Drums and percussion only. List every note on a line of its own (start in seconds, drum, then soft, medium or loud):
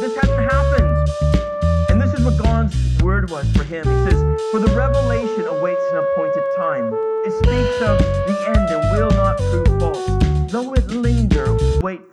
0.22 kick medium
0.22 snare loud
0.22 closed hi-hat soft
0.50 open hi-hat medium
0.78 kick loud
0.78 closed hi-hat medium
1.06 open hi-hat medium
1.32 kick loud
1.32 snare loud
1.32 closed hi-hat medium
1.62 open hi-hat medium
1.88 kick loud
1.88 closed hi-hat medium
2.16 open hi-hat medium
2.44 kick loud
2.44 snare loud
2.44 closed hi-hat soft
2.71 open hi-hat medium
2.99 kick loud
2.99 closed hi-hat medium
3.28 open hi-hat medium
3.54 kick loud
3.54 snare loud
3.54 closed hi-hat medium
3.83 open hi-hat medium
4.10 kick loud
4.10 closed hi-hat medium
4.38 open hi-hat medium
4.66 kick loud
4.66 snare loud
4.66 closed hi-hat medium
4.94 open hi-hat medium
7.44 kick loud
7.44 crash loud
7.58 closed hi-hat medium
7.72 open hi-hat medium
7.86 closed hi-hat soft
7.99 kick loud
7.99 snare loud
7.99 closed hi-hat medium
8.14 closed hi-hat soft
8.27 open hi-hat medium
8.41 closed hi-hat soft
8.54 kick loud
8.54 closed hi-hat medium
8.67 snare soft
8.67 closed hi-hat medium
8.82 open hi-hat medium
8.96 closed hi-hat medium
9.10 kick medium
9.10 snare loud
9.10 closed hi-hat soft
9.24 closed hi-hat soft
9.37 open hi-hat medium
9.52 closed hi-hat soft
9.65 kick loud
9.65 closed hi-hat medium
9.80 closed hi-hat medium
9.94 open hi-hat medium
10.07 closed hi-hat soft
10.20 kick loud
10.20 snare loud
10.20 closed hi-hat medium
10.35 closed hi-hat soft
10.48 open hi-hat medium
10.62 closed hi-hat soft
10.76 kick loud
10.76 closed hi-hat medium
10.89 snare soft
10.89 closed hi-hat soft
11.03 open hi-hat medium
11.18 closed hi-hat soft
11.31 kick medium
11.31 snare loud
11.31 closed hi-hat soft
11.45 closed hi-hat medium
11.59 open hi-hat medium
11.73 closed hi-hat soft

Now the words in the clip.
this hadn't happened. And this is what God's word was for him. He says, For the revelation awaits an appointed time. It speaks of the end and will not prove false. Though it linger, wait